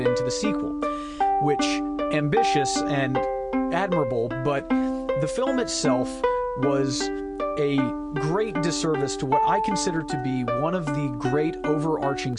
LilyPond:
\new Staff \with { instrumentName = "Ukulele" } { \time 4/4 \key g \major \tempo 4 = 78 <b' d''>8 d'8 d''8 g'8 d'8 d''8 g'8 d'8 | <g' c''>8 c'8 c''8 e'8 c'8 c''8 e'8 c'8 | b'8 d'8 g'8 d''8 d'8 g'8 d'8 g'8 | a'8 d'8 fis'8 d''8 d'8 fis'8 d'8 fis'8 | }